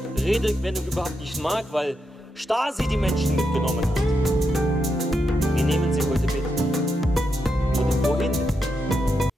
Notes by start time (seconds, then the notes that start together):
Already playing: C2 C3 G3 C4 E4 C5
0.05 high bongo
0.17 C2, cabasa
0.34 high bongo, cabasa
0.48 cabasa
0.76 high bongo, cabasa
0.92 high conga, cabasa
1.05 high bongo, cabasa
1.34 high conga, cabasa
1.50 high bongo, cabasa
2.79 D2 D3 C4 F4 C5, kick, high bongo, cabasa
3.06 F3 C4 D4, high bongo, cabasa
3.11 A4
3.25 high conga, cabasa
3.38 B4, cabasa
3.54 high bongo
3.67 high conga, cabasa
3.83 A1, kick, high bongo, high conga, cabasa
3.96 C2 A4, cross-stick, cabasa
4.22 F3 C4 D4, kick, high bongo, high conga, low conga, cabasa
4.28 A4
4.42 cabasa
4.49 A4
4.54 G4, high bongo, cabasa
4.84 cabasa
5.00 high bongo, cabasa
5.13 D2 F4, kick, cabasa
5.28 high bongo
5.39 F3 C4 D4 G4, cabasa
5.45 A4
5.58 high conga, cabasa
5.71 A4, high bongo, cabasa
6.00 high bongo, high conga, cabasa
6.15 A1, kick, high conga, cabasa
6.28 cross-stick, cabasa
6.45 high bongo
6.57 F3 C4 D4 A4, low conga, cabasa
6.74 high bongo, cabasa
6.88 cabasa
7.03 kick
7.16 C3 E4 G4 B4, kick, high bongo, cabasa
7.33 cabasa
7.46 C2 C5, kick, high bongo, cabasa
7.72 G3 C4 E4, cabasa
7.78 B4
7.91 high bongo, high conga, cabasa
8.04 D5, cabasa
8.20 high bongo
8.33 high conga, cabasa
8.49 G1, kick, high conga, cabasa
8.61 C5, cross-stick, high bongo, cabasa
8.89 G3 C4 E4 B4, kick, high bongo, high conga, low conga, cabasa
8.94 B4
9.07 G1, cabasa
9.20 B4, cabasa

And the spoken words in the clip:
Redewendung überhaupt nicht mag, weil Stasi die Menschen mitgenommen hat. Wir nehmen sie heute mit. Wohin denn?